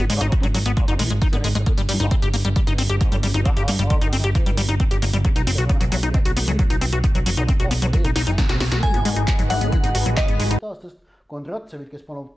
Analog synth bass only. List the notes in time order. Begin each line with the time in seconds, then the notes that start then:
0.10 G#2
0.21 G#1
0.43 G#1
0.55 G#1
0.66 G#1
0.88 F#1
0.99 A#1
1.10 G#1
1.33 G#1
1.44 G#1
1.55 G#1
1.78 G1
1.89 G2
2.00 G1
2.22 G1
2.34 G1
2.45 G1
2.67 G1
2.78 G1
2.90 G1
3.12 G1
3.23 G1
3.34 G1
3.57 G1
3.68 G2
3.79 G1
4.01 G1
4.13 G1
4.24 G1
4.46 G1
4.57 G1
4.69 G1
4.91 G1
5.02 G1
5.13 G1
5.36 B1
5.47 F#1
5.58 B1
5.81 B1
5.92 B1
6.03 B1
6.25 B1
6.37 B1
6.48 C#2
6.70 B1
6.81 B1
6.92 B1
7.15 B1
7.26 F#1
7.37 B1
7.60 B1
7.71 B1
7.82 B1
8.05 B1
8.16 B1
8.27 F#1
8.49 B1
8.60 B1
8.72 B1
8.94 G#1
9.05 G#2
9.16 G#1
9.39 G#1
9.50 G#1
9.61 G#1
9.84 G#1
9.95 G#1
10.06 A#1
10.28 G#1
10.40 G#1
10.51 G#1